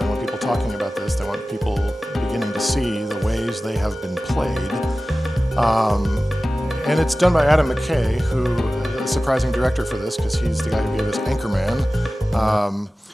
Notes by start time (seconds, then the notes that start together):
0.00 G#3 C4 D#4 G4, kick, shaker
0.15 C5, shaker
0.28 D#5, cross-stick, high agogo, shaker
0.41 G#3 C4 D#4 G4, cross-stick, shaker
0.54 D#5, kick, low woodblock, shaker
0.69 high agogo, shaker
0.80 C5, cross-stick
0.96 A#4, cross-stick, high agogo, shaker
1.08 kick, shaker
1.23 G#4, high agogo, shaker
1.34 cross-stick
1.49 G#4, shaker
1.61 A#4, kick, low woodblock, shaker
1.76 kick, high agogo, shaker
1.88 C5, shaker
2.02 cross-stick, high agogo, shaker
2.15 G#3 C4 D#4 G4, kick, shaker
2.29 C5, shaker
2.41 D#5, cross-stick, high agogo, shaker
2.55 G#3 C4 D#4 G4, cross-stick, shaker
2.69 D#5, kick, low woodblock, shaker
2.83 high agogo, shaker
2.96 C5
3.10 A#4, cross-stick, high agogo, shaker
3.22 kick, shaker
3.37 G#4, high agogo, shaker
3.48 cross-stick
3.64 G#4, shaker
3.76 A#4, kick, low woodblock, shaker
3.91 high agogo, shaker
4.03 C5
4.17 cross-stick, high agogo, shaker
4.29 C2 A#3 C4 D#4 G4, kick, shaker
4.43 C5, shaker
4.56 D#5, cross-stick, high agogo, shaker
4.70 A#3 C4 D#4 G4, cross-stick, shaker
4.83 D#5, kick, low woodblock, shaker
4.98 high agogo, shaker
5.09 D#2 C5, cross-stick
5.24 A#4, cross-stick, high agogo, shaker
5.36 C2, kick, shaker
5.51 G4, high agogo, shaker
5.63 cross-stick
5.78 G4, shaker
5.90 A#4, kick, low woodblock, shaker
6.05 kick, high agogo, shaker
6.17 G1 C5, shaker
6.31 cross-stick, high agogo, shaker
6.43 C2 A#3 C4 D#4 G4, kick, shaker
6.58 C5, shaker
6.70 D#5, cross-stick, high agogo, shaker
6.84 A#3 C4 D#4 G4, cross-stick, shaker
6.97 D#5, kick, low woodblock, shaker
7.12 high agogo, shaker
7.23 A#1 C5, cross-stick
7.39 A#4, cross-stick, high agogo, shaker
7.51 C2, kick, shaker
7.66 G4, high agogo, shaker
7.77 cross-stick
7.92 A#1 G4, shaker
8.04 G1 A#4, kick, low woodblock, shaker
8.19 kick, high agogo, shaker
8.31 A#1 C5, shaker
8.46 cross-stick, high agogo, shaker
8.58 G#1 G#3 C4 D#4 G4, kick, shaker
8.72 C5, shaker
8.84 D#5, cross-stick, high agogo, shaker
8.98 G#3 C4 D#4 G4, cross-stick, shaker
9.11 D#5, kick, low woodblock, shaker
9.26 high agogo, shaker
9.37 A#1 C5, cross-stick
9.53 A#4, cross-stick, high agogo, shaker
9.65 G#1, kick, shaker
9.80 G#4, high agogo, shaker
9.91 cross-stick
10.06 G#4, shaker
10.18 A#4, kick, low woodblock, shaker
10.33 kick, high agogo, shaker
10.45 D#2 C5, shaker
10.60 cross-stick, high agogo, shaker
10.72 G#1 G#3 C4 D#4 G4, kick, shaker
10.86 C5, shaker
10.99 D#5, cross-stick, high agogo, shaker
11.13 G#3 C4 D#4 G4, cross-stick, shaker
11.25 D#5, kick, low woodblock, shaker
11.41 high agogo, shaker
11.52 G1 C5
11.67 A#4, cross-stick, high agogo, shaker
11.79 kick, shaker
11.94 A#1 G#4, high agogo, shaker
12.05 cross-stick
12.21 G#1 A#4, shaker
12.33 G#2 C5, kick, low woodblock, shaker
12.48 high agogo, shaker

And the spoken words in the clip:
They want people talking about this. They want people beginning to see the ways they have been played. Um, and it's done by Adam McKay, who is a surprising director for this because he's the guy who gave us Anchorman. Um,